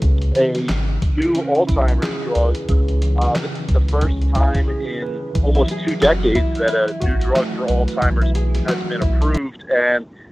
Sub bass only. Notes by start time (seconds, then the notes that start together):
0.02 C#2
0.69 G#1
1.69 B1
2.36 C#2
2.69 C#2
3.69 C#2
5.35 B1
6.02 F#1
7.02 A1
7.69 B1
8.02 B1
9.02 B1